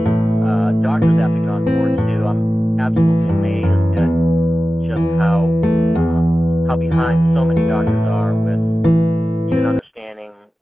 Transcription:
\new Staff \with { instrumentName = "Steel-string acoustic guitar" } { \clef bass \time 3/4 \key a \dorian \tempo 4 = 92 << { a2~ a8 c'8 | r2. | r2 r8 a8 | r2 r8 a8~ |
a2~ a8 c'8 | } \\ { <a, e>4. e4. | a,4. e8 g,8 fis,8 | e,4. e4. | e,4. e4. |
a,4. e4. | } >> }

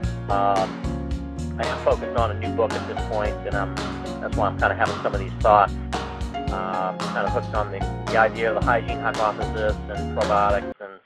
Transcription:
<<
  \new Staff \with { instrumentName = "Felt piano" } { \time 4/4 \key bes \minor \tempo 4 = 112 <f' des''>8 <des' bes'>2 r8 <bes' ees''>8. <ges' des''>16~ | <ges' des''>8 <aes' f''>4 <bes' ges''>8 <ges' des''>4. <f' des''>8~ | <f' des''>4 r2 <bes' ges''>8. <aes' f''>16~ | <aes' f''>8 <c'' aes''>4 <c'' aes''>4 <bes' ges''>8 <aes' ees''>8. <f' des''>16~ |
<f' des''>8 <aes' f''>4 <bes' ges''>4 <aes' f''>8 <f' des''>8. <ges' c''>16 | }
  \new Staff \with { instrumentName = "Felt piano" } { \time 4/4 \key bes \minor r4. <f bes des'>2~ <f bes des'>8 | r8 <ges bes des'>4. r8 <ges bes des'>8 r4 | <ges bes des'>4. r2 r8 | <f aes c'>2 <f aes c'>8 r4. |
<f bes des'>8 r2. r8 | }
  \new Staff \with { instrumentName = "Steel-string acoustic guitar" } { \time 4/4 \key bes \minor <bes, f bes des' f'>8 <bes des' f'>8 <bes, f bes des' f'>8 <bes des' f'>8 <f bes des' f'>8 <bes des' f'>8 <bes, f bes des' f'>8 <bes des' f'>8 | <ges, des ges bes des' ges'>8 <ges bes des' ges'>8 <ges, des ges bes des' ges'>8 <ges bes des' ges'>8 <ges bes des' ges'>8 <ges bes des' ges'>8 <ges, des ges bes des' ges'>8 <ges bes des' ges'>8 | <ges, des ges bes des' ges'>8 <ges bes des' ges'>8 <ges, des ges bes des' ges'>8 <ges bes des' ges'>8 <ges bes des' ges'>8 <ges bes des' ges'>8 <ges, des ges bes des' ges'>8 <ges bes des' ges'>8 | <f, c f aes c' f'>8 <f aes c' f'>8 <f, c f aes c' f'>8 <f aes c' f'>8 <f aes c' f'>8 <f aes c' f'>8 <f, c f aes c' f'>8 <f aes c' f'>8 |
<bes, f bes des' f'>8 <bes des' f'>8 <bes, f bes des' f'>8 <bes des' f'>8 <f bes des' f'>8 <bes des' f'>8 <bes, f bes des' f'>8 <bes des' f'>8 | }
  \new Staff \with { instrumentName = "Picked electric bass" } { \clef bass \time 4/4 \key bes \minor bes,,4~ bes,,16 r16 des,4 ees,4. | ges,,4~ ges,,16 r16 bes,,4 c,4. | ges,,4~ ges,,16 r16 bes,,4 c,4. | f,,4~ f,,16 r16 aes,,4 bes,,4. |
bes,,4~ bes,,16 r16 des,4 ees,4. | }
  \new DrumStaff \with { instrumentName = "Drums" } \drummode { \time 4/4 <hh bd>8 <hh bd>8 <hc hh sn>8 <hh bd>8 <hh bd>8 hh8 <hc hh sn>16 hh16 <hh bd>8 | <hh bd>8 hh8 <hc hh sn>8 <hh bd>16 <hh sn>16 <hh bd>8 <hh bd>8 <hc hh sn>16 hh16 hh8 | <hh bd>8 <hh bd>8 <hc hh sn>8 <hh bd>16 hh16 <hh bd>8 hh8 <hc hh sn>8 <hh bd>8 | <hh bd>8 hh8 <hc hh sn>8 <hh bd>16 sn16 <hh bd>8 <hh bd>8 <hc hh sn>8 hh8 |
<hh bd>8 <hh bd>8 <hc hh sn>8 <hh bd>16 <hh sn>16 <hh bd>8 hh8 <hc hh sn>16 hh16 <hh bd>8 | }
>>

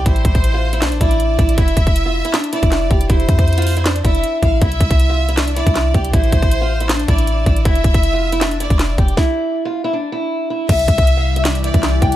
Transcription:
<<
  \new Staff \with { instrumentName = "Violin section" } { \time 4/4 \key c \major \tempo 4 = 158 c''2~ c''8 d''4. | e''2~ e''8 d''4. | c''2~ c''8 e''4 f''8 | e''2~ e''8 d''4. |
c''2~ c''8 d''4. | e''2~ e''8 d''4. | r1 | e''2~ e''8 d''4. | }
  \new Staff \with { instrumentName = "Steel-string acoustic guitar" } { \time 4/4 \key c \major e'4~ e'16 f'8 e'16 d'8 e'4 e'8 | e'4~ e'16 f'8 e'16 d'8 e'4 g'8 | e'4~ e'16 f'8 e'16 d'8 e'4 e'8 | e'4~ e'16 f'8 e'16 d'8 e'4 g'8 |
e'4~ e'16 f'8 e'16 d'8 e'4 e'8 | e'4~ e'16 f'8 e'16 d'8 e'4 g'8 | e'4~ e'16 f'8 e'16 d'8 e'4 e'8 | e''4~ e''16 f''8 e''16 d''8 e''4 g''8 | }
  \new Staff \with { instrumentName = "Ambient pad" } { \clef bass \time 4/4 \key c \major r1 | r1 | r1 | r1 |
r1 | r1 | r1 | <c e g e'>1 | }
  \new Staff \with { instrumentName = "808-style bass" } { \clef bass \time 4/4 \key c \major a,,8 a,,16 a,,4~ a,,16 b,,16 a,,16 a,,4 a,,8 | f,,8 f,,4~ f,,16 r4 f,,8. f,,8 | f,,8 f,2 f,,8 r8 a,,8 | c,8 c,2~ c,16 c,8. c,8 |
a,,8 a,,2 a,,4 a,,8 | f,,8 f,,16 f,,2 f,,8. f,,8 | r1 | c,8 c,2~ c,16 c,8. c,8 | }
  \new DrumStaff \with { instrumentName = "Drums" } \drummode { \time 4/4 <hh bd>16 hh16 <hh bd>16 <hh bd>16 hh8. hh16 <hc hh sn>16 hh16 <hh bd>16 hh16 hh8 <hh bd>16 hh16 | <hh bd>16 hh16 <hh bd>16 <hh bd>16 hh8. hh16 <hc hh sn>16 hh16 hh16 <hh bd>16 <hc hh sn>8 <hh bd>16 hh16 | <hh bd>16 hh16 <hh bd>16 <hh bd>16 hh32 hh32 hh32 hh32 hho16 hh16 <hc hh sn>16 hh16 <hh bd>16 hh16 hh8 <hh bd>8 | <hh bd>16 hh16 <hh bd>16 <hh bd>16 hh8. hh16 <hc hh sn>16 hh16 hh16 <hh bd>16 <hc hh sn>8 <hh bd>16 hh16 |
<hh bd>16 hh16 <hh bd>16 <hh bd>16 hh8. hh16 <hc hh sn>16 hh16 <hh bd>16 hh16 hh8 <hh bd>16 hh16 | <hh bd>16 hh16 <hh bd>16 <hh bd>16 hh8. hh16 <hc hh sn>16 hh16 hh16 <hh bd>16 <hc hh sn>8 <hh bd>16 hh16 | <bd sn>4 r4 r4 r4 | <cymc hh bd>16 hh16 <hh bd>16 <hh bd>16 hh8. hh16 <hc hh sn>16 hh16 hh16 <hh bd>16 <hc hh sn>8 <hh bd>8 | }
>>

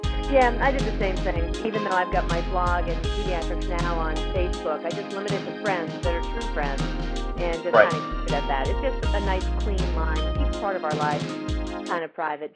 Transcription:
<<
  \new Staff \with { instrumentName = "Clean electric guitar" } { \time 4/4 \key f \minor \tempo 4 = 80 aes'8. r4. c''8. aes'4 | aes'8 r4 aes'8. r4. r16 | bes'8. r4. d''8. bes'4 | bes'8 r4 ees''8. r4. r16 | }
  \new Staff \with { instrumentName = "Harp" } { \time 4/4 \key f \minor ees'16 r16 f'16 r16 aes'8 ees'16 r16 f'16 r16 aes'8 ees'16 r16 f'16 r16 | aes'8 ees'16 r16 f'16 r16 aes'8 ees'16 r16 f'16 r16 aes'8 ees'16 r16 | g'16 r16 bes'8 ees'16 r16 g'16 r16 bes'8 ees'16 r16 g'16 r16 bes'8 | ees'16 r16 f'16 r16 aes'8 ees'16 r16 f'16 r16 aes'8 ees'16 r16 f'16 r16 | }
  \new Staff \with { instrumentName = "Tonewheel organ" } { \time 4/4 \key f \minor <aes c' ees' g''>4.~ <aes c' ees' g''>16 <aes c' ees' aes'>2~ <aes c' ees' aes'>16 | <aes c' ees' g''>4.~ <aes c' ees' g''>16 <aes c' ees' g''>2~ <aes c' ees' g''>16 | <bes c' f' g'>4.~ <bes c' f' g'>16 <bes c' f' bes'>2~ <bes c' f' bes'>16 | <aes c' ees' f'>4.~ <aes c' ees' f'>16 <aes c' ees' f'>2~ <aes c' ees' f'>16 | }
  \new Staff \with { instrumentName = "Sub bass" } { \clef bass \time 4/4 \key f \minor f,,8 f,,4~ f,,16 f,,16 r8. f,,4~ f,,16 | f,,8 f,,4~ f,,16 f,,16 r2 | ees,,8 ees,,4~ ees,,16 ees,,16 r8. ees,,4~ ees,,16 | bes,,8 bes,,4~ bes,,16 bes,,16 r2 | }
  \new DrumStaff \with { instrumentName = "Drums" } \drummode { \time 4/4 <hh bd>16 hh16 hh16 sn16 <hh sn>16 sn16 <hh sn>16 bd16 hh16 sn16 hh16 sn16 <hh sn>8 <hh bd>16 sn16 | <hho bd>16 sn16 hh16 hh16 <hh sn>8 hh16 bd16 hh8 <hh sn>16 hh16 <hh sn>8 <hh sn>16 sn16 | <hh bd>16 hh16 hh16 sn16 <hh sn>16 sn16 hh16 sn16 hh16 sn16 <hh sn>8 <hh sn>8 <hh bd>8 | <hho bd>16 sn16 hh16 hh16 <hh sn>8 hh16 bd16 hh8 <hh sn>32 <hh sn>32 <hh sn>32 <hh sn>32 hh16 <hh bd>16 hh16 hh16 | }
>>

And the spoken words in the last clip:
Yeah, I did the same thing. Even though I've got my blog and Pediatrics Now on Facebook, I just limit it to friends that are true friends and just right. kind of keep it at that. It's just a nice, clean line. Keeps part of our lives kind of private.